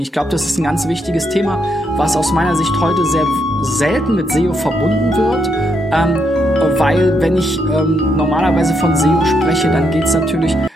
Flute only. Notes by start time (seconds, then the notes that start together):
0.62 G#5
0.83 F#5
1.04 E5
1.45 G#5
1.86 G#5
2.26 B5
2.47 C#6
4.31 F#5
4.51 E5
5.12 G#5
5.32 F#5
5.74 E5
5.95 D#5
6.15 C#5
8.20 D#5
8.41 E5
8.62 F#5
9.02 G#5
9.21 A5
9.42 F#5
9.82 E5
10.22 D#5
10.36 F#5
10.44 E5